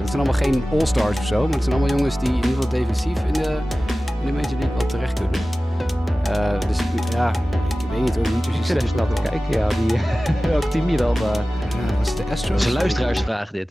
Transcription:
Already playing: B1 G3 A3 C#4 D4 F#4 A4 B4
0.08 B3, closed hi-hat
0.26 D4, kick
0.44 D1 F#3 F#4, closed hi-hat, low woodblock
0.53 closed hi-hat
0.62 D1 F#4
0.80 B3, kick, closed hi-hat
0.90 B1
0.98 B3, snare
1.17 B3, closed hi-hat, low woodblock
1.35 B3
1.53 B3, kick, closed hi-hat, low woodblock
1.71 A3 B3 E4 B4, kick
1.89 A1 B3, closed hi-hat, low woodblock
1.99 closed hi-hat
2.07 G1 A3
2.26 B4, kick, closed hi-hat
2.35 C#2
2.44 B3, snare
2.62 C#4, closed hi-hat
2.80 F#4
2.89 kick
2.98 B3, closed hi-hat
3.17 C#4, kick
3.35 G1 F#3, closed hi-hat, low woodblock
3.44 closed hi-hat
3.53 G1 F#4
3.71 B3, kick, closed hi-hat
3.80 C#2
3.89 B3, snare
4.08 A1 F#4, closed hi-hat, low woodblock
4.26 F#4
4.44 F#4, kick, closed hi-hat, low woodblock
4.62 B1 F#3 B3 D4 F#5, kick
4.80 B3 A4, closed hi-hat, low woodblock
4.90 closed hi-hat
4.98 A3
5.17 B4, kick, closed hi-hat
5.26 E2
5.35 B3, snare
5.53 C#4, closed hi-hat
5.71 F#4
5.80 B4, kick
5.89 B3, closed hi-hat
6.07 D4, kick
6.26 A1 F#3, closed hi-hat, low woodblock
6.35 closed hi-hat
6.44 A1 F#4
6.62 B3, kick, closed hi-hat
6.71 E2
6.80 B3, snare
6.98 B3, closed hi-hat, low woodblock
7.03 closed hi-hat
7.07 closed hi-hat
7.12 closed hi-hat
7.17 B3
7.35 B3, kick, closed hi-hat, low woodblock
7.53 C3 G3 B3, kick
7.71 C2 B3, closed hi-hat, low woodblock
7.80 closed hi-hat
7.89 G1 A3
8.07 B4, kick, closed hi-hat
8.17 E2
8.26 B3, snare
8.44 C4, closed hi-hat
8.62 F#4
8.71 kick
8.80 B3, closed hi-hat
8.98 D4, kick
9.17 G1 F#3, closed hi-hat, low woodblock
9.26 closed hi-hat
9.35 G1 F#4
9.53 B3, kick, closed hi-hat
9.62 E2
9.71 B3, snare
9.89 F#4, closed hi-hat, low woodblock
10.08 C2 B3
10.26 C2 B3, kick, closed hi-hat, low woodblock
10.44 G1 B3 A4, kick
10.62 B3 A4, closed hi-hat, low woodblock
10.71 closed hi-hat
10.80 A3
10.98 B4, kick, closed hi-hat
11.08 B1
11.17 B3, snare
11.35 F#4, closed hi-hat
11.53 F#4
11.62 kick
11.71 B3, closed hi-hat
11.89 D4, kick
12.07 D1 F#3 F#4, closed hi-hat, low woodblock
12.17 closed hi-hat
12.26 D1 F#4
12.44 B3, kick, closed hi-hat
12.53 B1
12.62 B3, snare
12.80 B3, closed hi-hat, low woodblock
12.98 B3
13.16 B3, kick, closed hi-hat, low woodblock

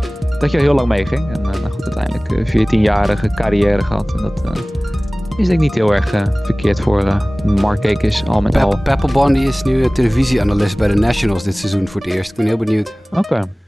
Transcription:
Already playing: D#3 G3 A#3 D#4 F5
0.03 C4 D#6, snare, clap, closed hi-hat
0.09 closed hi-hat
0.16 closed hi-hat
0.22 A#1 D#5, kick, closed hi-hat
0.28 F6, closed hi-hat
0.35 closed hi-hat
0.41 G3 D5 D#6, closed hi-hat
0.60 C2 D#3 C5 D6, closed hi-hat
0.79 C2 C3 C6, kick, closed hi-hat
0.97 D#3 D#5, closed hi-hat
1.07 C2 D6, kick
1.16 G3 D#6, closed hi-hat
1.35 C2 A#3, kick, closed hi-hat
1.45 D6
1.54 C4 D#6, snare, clap, closed hi-hat
1.73 C3 D#5, closed hi-hat
1.79 C2 F6, closed hi-hat
1.86 closed hi-hat
1.92 C2 G3 D#6, kick, closed hi-hat
1.97 closed hi-hat
2.01 closed hi-hat
2.06 closed hi-hat
2.11 D#3 A#5, open hi-hat
2.20 D#2
2.30 G1 G2 C6, kick, closed hi-hat
2.48 G1 D3 G5, kick, closed hi-hat
2.58 D6, closed hi-hat
2.67 F3 D#6, closed hi-hat
2.77 D2
2.86 G1 G3, kick, closed hi-hat
2.96 D6, kick
3.05 C4 D6, snare, clap, closed hi-hat
3.11 closed hi-hat
3.18 closed hi-hat
3.24 G1 F5, kick, closed hi-hat
3.30 F6, closed hi-hat
3.37 closed hi-hat
3.43 F3 D#5 D#6, closed hi-hat
3.52 G#1
3.62 G1 D3 D5 D6, closed hi-hat
3.80 D#1 D#3 C6, kick, closed hi-hat
3.99 F3 C5, closed hi-hat
4.09 D#1 D6, kick
4.18 G3 D#6, closed hi-hat
4.37 D#1 A#3, kick, open hi-hat
4.47 D6
4.56 D#4 A#4 D#6, snare, clap, closed hi-hat
4.62 closed hi-hat
4.69 closed hi-hat
4.75 D#1, kick, closed hi-hat
4.81 F6, closed hi-hat
4.87 closed hi-hat
4.94 D#1 G3 D#6, kick, closed hi-hat
4.98 closed hi-hat
5.03 closed hi-hat
5.08 closed hi-hat
5.13 F3 A#5, closed hi-hat
5.19 closed hi-hat
5.25 closed hi-hat
5.31 C2 C3 C6, kick, closed hi-hat
5.50 C2 D#3 F5, kick, closed hi-hat
5.60 D6, closed hi-hat
5.69 G3 D#6, closed hi-hat
5.88 C2 A#3, kick, closed hi-hat
5.97 D6, kick
6.07 C4 D#6, snare, clap, closed hi-hat
6.13 closed hi-hat
6.20 closed hi-hat
6.26 A#1 D#5, kick, closed hi-hat
6.32 F6, closed hi-hat
6.39 closed hi-hat
6.44 G3 D5 D#6, closed hi-hat
6.63 C2 D#3 C5 D6, closed hi-hat
6.82 C2 C3 C6, kick, closed hi-hat
7.01 D#3 D#5, closed hi-hat
7.11 C2 D6, kick
7.20 G3 D#6, closed hi-hat
7.39 C2 A#3, kick, closed hi-hat
7.48 D6
7.58 C4 D#6, snare, clap, closed hi-hat
7.77 C3 D#5, closed hi-hat
7.83 C2 F6, closed hi-hat
7.89 closed hi-hat
7.96 C2 G3 D#6, kick, closed hi-hat
8.00 closed hi-hat
8.05 closed hi-hat
8.10 closed hi-hat
8.14 D#3 A#5, open hi-hat
8.24 D#2
8.33 G1 G2 C6, kick, closed hi-hat
8.52 G1 D3 G5, kick, closed hi-hat
8.62 D6, closed hi-hat
8.71 F3 D#6, closed hi-hat
8.81 D2
8.90 G1 G3, kick, closed hi-hat
8.99 D6, kick
9.09 C4 D6, snare, clap, closed hi-hat
9.15 closed hi-hat
9.21 closed hi-hat
9.28 G1 F5, kick, closed hi-hat
9.34 F6, closed hi-hat
9.40 closed hi-hat
9.46 F3 D#5 D#6, closed hi-hat
9.56 G#1
9.65 G1 D3 D5 D6, closed hi-hat
9.84 D#1 D#3 C6, kick, closed hi-hat
10.03 F3 C5, closed hi-hat
10.13 D#1 D6, kick
10.22 G3 D#6, closed hi-hat
10.41 D#1 A#3, kick, open hi-hat
10.50 D6
10.60 D#4 A#4 D#6, snare, clap, closed hi-hat
10.66 closed hi-hat
10.72 closed hi-hat
10.79 D#1, kick, closed hi-hat
10.85 F6, closed hi-hat
10.91 closed hi-hat
10.97 D#1 G3 D#6, kick, closed hi-hat
11.02 closed hi-hat
11.07 closed hi-hat
11.12 closed hi-hat
11.16 F3 A#5, closed hi-hat
11.23 closed hi-hat
11.29 closed hi-hat
11.35 C5, closed hi-hat
11.54 closed hi-hat
11.63 D5, closed hi-hat
11.73 D#5, closed hi-hat
11.92 closed hi-hat
12.01 D5
12.11 D#5, snare, clap, closed hi-hat
12.17 closed hi-hat
12.23 closed hi-hat
12.30 closed hi-hat
12.36 F5, closed hi-hat
12.42 closed hi-hat
12.48 D#5, closed hi-hat
12.67 D5, closed hi-hat
12.86 C5, closed hi-hat
13.05 closed hi-hat
13.14 D5
13.24 D#5, closed hi-hat
13.43 closed hi-hat

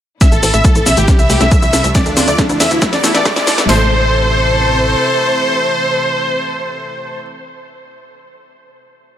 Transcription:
0.21 C3 E3 A3 B3 E4 E5, kick, snare, closed hi-hat, riser, shaker
0.32 A1 A4, closed hi-hat, shaker
0.43 A1 C4 A4, open hi-hat, shaker
0.54 A1 A3 E5, closed hi-hat, shaker
0.64 A3 A4, kick, closed hi-hat, shaker
0.75 A1 E4 A4, closed hi-hat, shaker
0.86 B1 A4 E5, snare, open hi-hat, shaker
0.97 A1 A3 G4, closed hi-hat, shaker
1.08 G3 A3 G4, kick, snare, closed hi-hat, shaker
1.19 C2 A4 E5, closed hi-hat, shaker
1.30 C2 A3 G4, open hi-hat, shaker
1.41 C2 A3 E5, snare, closed hi-hat, shaker
1.51 A3, kick, closed hi-hat, shaker
1.62 C2 E4, closed hi-hat, shaker
1.73 C2 A4, snare, open hi-hat, shaker
1.84 C2 A3, closed hi-hat, shaker
1.95 F3 A3 D4 F4 D5, kick, snare, closed hi-hat, shaker
2.06 D2 D4 A4, closed hi-hat, shaker
2.17 D2 C4 D4, snare, open hi-hat, shaker
2.28 D2 A3 D5, closed hi-hat, shaker
2.38 A3 D4, kick, snare, closed hi-hat, shaker
2.49 D2 D4 E4, closed hi-hat, shaker
2.60 E2 A4 E5, snare, open hi-hat, shaker
2.71 D2 A3 E4, closed hi-hat, shaker
2.82 B2 E3 A3 E4 A4, kick, snare, closed hi-hat, shaker
2.93 E2 A4 D5, snare, closed hi-hat, shaker
3.03 E2 A3 E4, snare, open hi-hat, shaker
3.14 E2 A3 D5, snare, closed hi-hat, shaker
3.25 A3, kick, snare, closed hi-hat, shaker
3.36 E2 E4, snare, closed hi-hat, shaker
3.47 E2 A4, snare, open hi-hat, shaker
3.58 E2 A3, snare, closed hi-hat, shaker
3.69 A1 C3 E3 A3 C4 A4 C5, snare, open hi-hat

